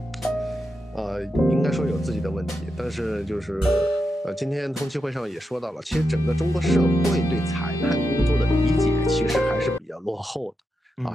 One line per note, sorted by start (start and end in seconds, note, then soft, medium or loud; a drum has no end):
0.00 1.31 A#1 medium
0.00 1.32 F3 soft
0.00 1.33 G3 soft
0.00 1.35 A#3 soft
0.00 1.37 C4 medium
0.00 1.34 C5 soft
0.00 0.20 F5 medium
0.00 3.64 G5 medium
0.22 1.40 D#5 medium
0.22 brush sweep soft
0.22 snare soft
0.22 hi-hat pedal soft
1.33 3.58 D#2 medium
1.33 3.61 F3 soft
1.33 3.62 G3 soft
1.33 3.63 A#3 soft
1.33 brush sweep soft
1.38 3.64 C4 soft
1.38 3.61 G4 soft
1.38 3.22 C5 medium
2.48 brush sweep soft
2.48 snare soft
2.48 hi-hat pedal soft
3.61 4.75 D5 medium
3.61 brush sweep soft
3.61 kick medium
3.61 crash soft
3.67 5.90 G#4 medium
4.76 brush sweep soft
4.76 snare soft
4.76 hi-hat pedal soft
5.91 8.14 D#2 medium
5.91 9.78 C3 medium
5.91 9.78 F3 medium
5.91 9.78 G4 medium
5.91 brush sweep soft
5.91 snare soft
6.64 9.78 F3 medium
6.64 9.78 G3 soft
6.64 7.78 A#3 soft
6.69 7.79 C4 medium
7.04 brush sweep soft
7.04 snare soft
7.04 hi-hat pedal medium
7.80 9.78 A#3 soft
7.80 9.78 C4 soft
7.80 9.78 D4 soft
8.18 9.78 A#1 medium
8.18 brush sweep soft
8.50 8.89 D#4 medium
8.78 9.03 G4 medium
9.06 9.27 A#4 medium
9.29 brush sweep soft
9.29 snare soft
9.29 hi-hat pedal soft
9.35 9.68 C5 medium
9.62 9.78 B4 medium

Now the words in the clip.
呃，应该说有自己的问题，但是就是呃，今天通气会上也说到了，其实整个中国社会对裁判工作的理解其实还是比较落后的啊。